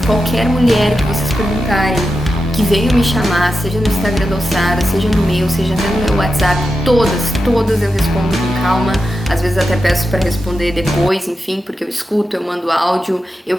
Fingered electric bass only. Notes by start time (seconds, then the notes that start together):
0.03 E1
0.66 B0
0.99 D1
1.31 B0
1.95 D1
2.27 E1
2.90 D1
3.22 A1
3.86 F#1
4.17 E1
4.81 F#1
5.13 E1
5.77 B0
6.08 D1
6.40 D1
7.04 E1
7.35 G1
7.99 E1
8.31 B1
8.94 A1
9.26 G1
9.90 A1
10.21 G1
10.87 D1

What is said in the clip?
qualquer mulher que vocês perguntarem, que veio me chamar, seja no Instagram do Sara, seja no meu, seja até no meu WhatsApp, todas, todas eu respondo com calma. Às vezes até peço para responder depois, enfim, porque eu escuto, eu mando áudio, eu